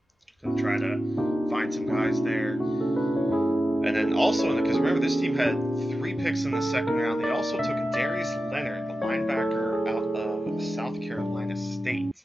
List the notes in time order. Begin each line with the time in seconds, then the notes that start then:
0.45 A2 B3 C#4 E4 F#4
1.17 C3 A#3 D4 D#4 F4 G4
1.88 B2 A3 C#4 D4 E4 F#4
2.60 A3 F#4
2.81 C#4 A4
2.96 D4 B4
3.17 E4 C#5
3.29 F#2 A3 C#4 E4
3.33 G#4
4.02 C#4 A4
4.23 B4
4.39 E4 C#5
4.59 C#4 A4
4.73 E3 B3 C#4 D4 F#4 G#4
5.45 A#2 C4 D4 F4 G4
6.17 A2 F#3 C#4
6.53 A4
6.87 C3 A#3 D#4 A#4
7.24 D5
7.59 B2 A3 D4 E5
7.94 D5
9.02 F#3 A3 E4 C#5
9.37 A4
9.73 G#4
10.46 E3 G#3 D4
11.17 A#2 G3 D4
11.88 A2 F#3 C#4